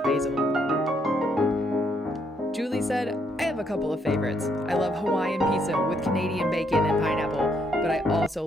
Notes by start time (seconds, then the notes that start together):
0.04 C#3 F4 C#5 C#6
0.37 G#3 C#4 F4 D#5 D#6
0.55 F5 F6
0.69 D#3 G4 D#5 D#6
0.87 C#5 C#6
1.05 G3 C#4 D#4 C5 C6
1.21 A#4 A#5
1.37 G#2 C4 G#4 G#5
1.71 G#3 C4 D#4
2.05 D#2
2.38 G#3 C4 D#4
2.72 G#2 C4
3.06 G#3 C4 D#4
3.39 D#2
3.74 G#3 C4 D#4
4.06 G#1 G#2
4.40 G#3 C4 D#4
4.72 D#2 D#3 G#4 D#5 G#5
5.06 G#3 C4 D#4 A#4 A#5
5.24 C5 C6
5.40 G1 G2 A#4 G5 A#5
5.73 A#3 D#4 C#5 A#5 C#6
6.06 G1 G2
6.39 A#3 D#4 C5 C6
6.72 G#1 G#2 A#4 A#5
6.89 G#4 G#5
7.05 G#3 D#4 C5 C6
7.39 D#2 D#3 G#4 D#5 G#5
7.73 G#3 D#4 F4 F5
7.89 G4 G5
8.05 G#1 G#2
8.22 F5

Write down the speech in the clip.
basil. Julie said, I have a couple of favorites. I love Hawaiian pizza with Canadian bacon and pineapple, but I also